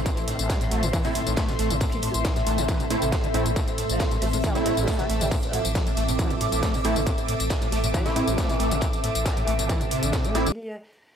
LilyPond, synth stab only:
\new Staff \with { instrumentName = "Synth stab" } { \time 4/4 \key a \minor \tempo 4 = 137 r2 r16 <a c' e'>16 r4. | r2 r8 <a c' e'>16 r8. <a c' e'>16 r16 | r2 r16 <a c' e'>16 <a c' e'>8 r4 | r2. r8 <a c' e'>16 r16 |
r2 r16 <a c' e'>16 <a c' e'>8 r4 | r2. r8 <a c' e'>16 r16 | }